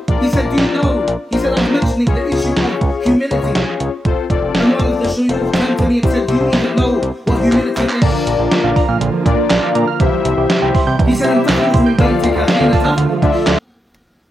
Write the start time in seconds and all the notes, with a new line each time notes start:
0.08 A#1 D4 F4 A#4 D5, kick, closed hi-hat
0.33 A#1 D4 F4 A#4 D5, kick, closed hi-hat
0.45 A#1
0.58 A#1, snare, closed hi-hat
0.83 A#1, kick, closed hi-hat
1.08 A#1, closed hi-hat
1.32 A#1 D4 F4 A#4 C5, closed hi-hat
1.45 A#1
1.57 A#1, snare, closed hi-hat
1.82 A#2, kick, closed hi-hat
2.07 C#2 C#4 F4 G#4 C#5, kick, closed hi-hat
2.31 C#2 C#4 F4 G#4 C#5, closed hi-hat
2.44 C#2
2.56 C#2, snare, closed hi-hat
2.81 C#2, kick, closed hi-hat
3.06 C#2, closed hi-hat
3.31 C#2 C#4 F4 G#4 C#5, closed hi-hat
3.43 C#2
3.55 C2, snare, closed hi-hat
3.80 C#2, closed hi-hat
4.05 F1 C4 F4 A4 C5, kick, closed hi-hat
4.30 F1 C4 F4 A4 D5, kick, closed hi-hat
4.42 F1
4.54 F1, snare, closed hi-hat
4.79 F1, kick, closed hi-hat
5.04 F1, closed hi-hat
5.29 F1 C4 F4 A4 C5, closed hi-hat
5.41 F1
5.54 F1, snare, closed hi-hat
5.79 F2, kick, closed hi-hat
6.03 C2 C4 E4 G4 C5, kick, closed hi-hat
6.28 C2 C4 E4 G4 C5, closed hi-hat
6.40 C2
6.53 C2, snare, closed hi-hat
6.78 C2, kick, closed hi-hat
7.02 C2, closed hi-hat
7.27 C2 C4 E4 G4 C5, kick, closed hi-hat
7.40 C2
7.52 A#1, clap, closed hi-hat
7.77 C2, clap, closed hi-hat
7.89 clap
8.02 A#1 D3 F3 A#3 D4 F4 A#4 D5, kick, closed hi-hat, crash
8.14 F3
8.26 A#1, closed hi-hat
8.39 A#1 F4
8.51 snare, closed hi-hat
8.64 A#1 F5
8.76 A#5, kick, open hi-hat
8.88 A#2 F6
9.01 A#1 D3, closed hi-hat
9.13 F3
9.26 A#2 A#3 D4 F4 A#4 D5, kick, closed hi-hat
9.38 F4
9.50 A#1 D5, snare, clap, closed hi-hat
9.63 F5
9.75 A#2 A#5, closed hi-hat
9.87 F6
10.00 C2 C3 E3 G3 E4 G4 C5 E5, kick, closed hi-hat
10.12 G3
10.25 C2, closed hi-hat
10.37 C2 G4
10.50 snare, closed hi-hat
10.62 C2 G5
10.74 C6, kick, open hi-hat
10.87 C3 G6
10.99 C2 E3, kick, closed hi-hat
11.12 G3
11.24 C3 C4 E4 G4 C5 E5, closed hi-hat
11.36 G4
11.49 C2 E5, snare, clap, closed hi-hat
11.61 G5
11.74 C2 C6, kick, closed hi-hat
11.86 G6
11.98 D2 D3 F3 A3 F4 A4 D5 F5, kick, closed hi-hat
12.11 F3
12.23 D2, closed hi-hat
12.36 D2 F4
12.48 snare, closed hi-hat
12.60 D2 F5
12.73 A5, kick, open hi-hat
12.85 D3 F6
12.98 D2 D3, closed hi-hat
13.10 F3
13.22 D3 A3 F4 A4 D5 E5, kick, closed hi-hat
13.35 F4
13.47 D2 D5, snare, clap, closed hi-hat